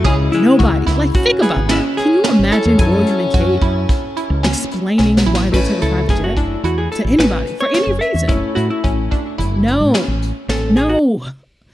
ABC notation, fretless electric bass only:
X:1
M:5/4
L:1/16
Q:1/4=109
K:A
V:1 name="Fretless electric bass" clef=bass
C,,2 z2 C,,2 C,,2 z3 G,,,2 z4 G,,, z E,, | F,,2 z2 F,,2 F,,2 z3 C,,2 z3 B,,,2 A,,,2 | A,,, z C,,2 F,,,4 E,,2 z A,,, A,,,2 z3 F,,, z E,, | F,,, z A,, z A,,,2 z2 F,,,3 A,, z A,,,2 z A,,,4 |]